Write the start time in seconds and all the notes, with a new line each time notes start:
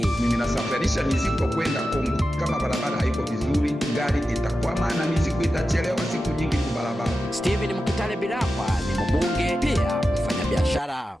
0.03 A1 D3 A3 E4 G4 D5 D6, kick, closed hi-hat, crash
0.17 closed hi-hat
0.31 closed hi-hat
0.43 G1 A3 E4 G4 D5, closed hi-hat
0.57 D6, snare, closed hi-hat
0.71 closed hi-hat
0.84 A1 A3 E4 G4 D5, kick, closed hi-hat
0.98 closed hi-hat
1.11 E6, kick, closed hi-hat
1.24 A1 A3 E4 G4 A4, closed hi-hat
1.38 A2, kick, closed hi-hat
1.52 closed hi-hat
1.65 A2 E6, snare, closed hi-hat
1.77 A3 E4 G4 D5, closed hi-hat
1.92 A1, closed hi-hat
2.06 C#2, closed hi-hat
2.19 D2 F3 A3 D4 F4 D5 C6, kick, closed hi-hat
2.33 closed hi-hat
2.46 D6, closed hi-hat
2.59 C2 A3 D4 F4 C5, closed hi-hat
2.73 snare, closed hi-hat, tambourine
2.87 closed hi-hat
3.00 D2 A3 D4 F4 D5, kick, closed hi-hat
3.14 closed hi-hat
3.27 closed hi-hat
3.40 D2 A3 D4 F4 G4, closed hi-hat
3.54 D3, kick, closed hi-hat
3.68 closed hi-hat
3.81 D3, snare, closed hi-hat, tambourine
3.94 A3 D4 F4 D5, closed hi-hat
4.07 A#1 D3 G3 A#3 F4 G4 D5, kick, closed hi-hat
4.22 A1, closed hi-hat
4.36 A#1, closed hi-hat
4.50 closed hi-hat
4.63 closed hi-hat
4.75 A1 A#3 F4 G4 D5, closed hi-hat
4.90 snare, closed hi-hat, tambourine
5.03 closed hi-hat
5.15 A#1 A#3 F4 G4 D5, kick, closed hi-hat
5.30 closed hi-hat
5.44 kick, closed hi-hat
5.56 A#1 A#3 F4 G4 E5, closed hi-hat
5.71 A#2, kick, closed hi-hat
5.84 closed hi-hat
5.98 A#2, snare, closed hi-hat, tambourine
6.10 A#3 F4 G4 A4, closed hi-hat
6.25 A#1, closed hi-hat
6.38 B1, closed hi-hat
6.50 C2 C3 A#3 E4 G4 C5, kick, snare, crash
7.05 C2 A#3 E4 G4 C5, kick, snare
7.46 C2 A#3 E4 G4 C5, kick, snare
7.86 C2 A#3 E4 G4 C5, kick, snare
8.40 C2 A#3 E4 G4 C5, kick, snare, crash
8.67 F1 C3 A3 C4 D4 F4 C5, kick, closed hi-hat, crash
8.82 closed hi-hat
8.95 A5, closed hi-hat
9.07 G1 A3 C4 D4 F4 C5, kick, closed hi-hat
9.22 F5, snare, closed hi-hat, tambourine
9.35 A1, closed hi-hat
9.49 closed hi-hat
9.62 G1, closed hi-hat
9.75 D5, kick, closed hi-hat
9.90 closed hi-hat
10.02 A1 A3 C4 D4 F4 C5 D5, kick, closed hi-hat
10.17 closed hi-hat
10.30 D5, snare, closed hi-hat, tambourine
10.43 C2 C5, closed hi-hat
10.55 D2 F3 A3 C4 D4 F4 A4 C5, kick, closed hi-hat
10.70 C#2, closed hi-hat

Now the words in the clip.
Mimi nasafirisha mizigo kwenda Kongo. Kama barabara haiko vizuri, gari itakwama na mizigo itachelewa siku nyingi kubarabara. Steven Mkitale Birahwa ni mbunge pia mfanyabiashara.